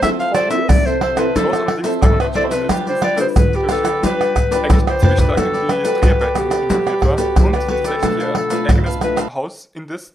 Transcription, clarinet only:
0.02 0.10 E5 loud
0.20 0.34 F5 loud
0.35 0.50 D5 loud
0.50 0.70 E5 medium
0.69 0.87 D5 loud
0.86 1.02 C5 medium
1.02 1.20 C5 medium
1.18 1.38 B4 medium
1.36 1.76 A4 medium
2.04 2.19 A4 loud
2.20 2.28 B4 medium
2.36 2.44 D5 medium
2.52 2.67 B4 medium
2.88 3.03 C5 medium
3.04 3.19 D5 medium
3.21 3.28 C5 medium
3.38 3.57 B4 medium
3.56 3.71 G4 medium
3.72 4.02 A4 medium
4.05 4.67 B4 medium
4.72 4.79 A4 medium
4.89 5.03 C5 medium
5.04 5.19 C5 medium
5.20 5.40 B4 medium
5.38 5.73 A4 medium
5.71 6.39 B4 medium
6.37 7.37 G4 medium
7.38 7.57 G4 medium
7.56 7.71 B4 medium
7.71 7.86 B4 medium
7.87 8.33 A4 medium
8.37 8.74 A4 medium
9.04 9.18 B4 medium

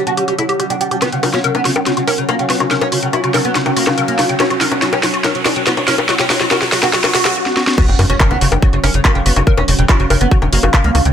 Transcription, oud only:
0.07 0.12 F#4 medium
0.17 0.22 G3 medium
0.28 0.33 G3 medium
0.38 0.43 E4 medium
0.49 0.54 G3 medium
0.60 0.65 G3 medium
0.70 0.75 D4 loud
0.81 0.86 G3 medium
0.91 0.96 G3 medium
1.02 1.07 B3 medium
1.12 1.17 C#3 medium
1.23 1.28 C#3 medium
1.34 1.39 C#4 medium
1.44 1.49 C#3 medium
1.55 1.60 B3 medium
1.65 1.70 C#3 medium
1.86 1.91 C#3 medium
1.97 2.02 C#3 medium
2.08 2.13 C#4 medium
2.18 2.23 C#3 medium
2.29 2.34 A#3 medium
2.39 2.44 C#3 medium
2.50 2.55 B3 medium
2.60 2.65 C#3 medium
2.71 2.76 C#3 medium
2.81 2.86 C#4 medium
2.92 2.97 C#3 medium
3.03 3.08 C#3 medium
3.13 3.18 E4 medium
3.24 3.29 C#3 medium
3.34 3.39 C#3 medium
3.45 3.50 B3 medium
3.55 3.60 C#3 medium
3.66 3.71 C#3 medium
3.77 3.82 A#3 loud
3.87 3.92 C#3 medium
3.98 4.03 C#3 medium
4.08 4.13 A#3 loud
4.19 4.24 C#3 medium
4.29 4.34 C#3 medium
4.40 4.45 C#4 medium
4.51 4.56 F#3 medium
4.61 4.66 F#3 medium
4.72 4.77 D4 medium
4.82 4.87 F#3 medium
4.93 4.98 C#4 medium
5.03 5.08 F#3 medium
5.24 5.29 F#3 medium
5.35 5.40 F#3 medium
5.46 5.51 D4 medium
5.56 5.61 F#3 medium
5.67 5.72 B3 medium
5.77 5.82 F#3 medium
5.88 5.93 C#4 loud
5.98 6.03 F#3 medium
6.09 6.14 F#3 medium
6.20 6.25 C#4 loud
6.30 6.35 F#3 medium
6.41 6.46 F#3 medium
6.51 6.56 F#4 medium
6.62 6.67 F#3 medium
6.72 6.77 F#3 medium
6.83 6.88 F#4 medium
6.94 6.98 F#3 medium
7.04 7.09 F#3 medium
7.15 7.20 F#4 loud
7.25 7.30 F#3 medium
7.78 7.83 B3 loud
7.89 7.94 C#3 medium
7.99 8.04 C#3 medium
8.10 8.15 C#4 loud
8.20 8.25 C#3 medium
8.31 8.36 B3 medium
8.41 8.46 C#3 medium
8.62 8.67 C#3 medium
8.73 8.78 C#3 medium
8.84 8.89 C#4 medium
8.94 8.99 C#3 medium
9.05 9.10 A#3 medium
9.15 9.20 C#3 medium
9.26 9.31 B3 medium
9.36 9.41 C#3 medium
9.47 9.52 C#3 medium
9.58 9.63 C#4 loud
9.68 9.73 C#3 medium
9.79 9.84 C#3 medium
9.89 9.94 E4 medium
10.00 10.05 C#3 medium
10.10 10.15 C#3 medium
10.21 10.26 B3 medium
10.31 10.36 C#3 medium
10.42 10.47 C#3 medium
10.53 10.58 A#3 loud
10.63 10.68 C#3 medium
10.74 10.79 C#3 medium
10.84 10.89 A#3 loud
10.95 11.00 C#3 medium
11.05 11.10 C#3 medium

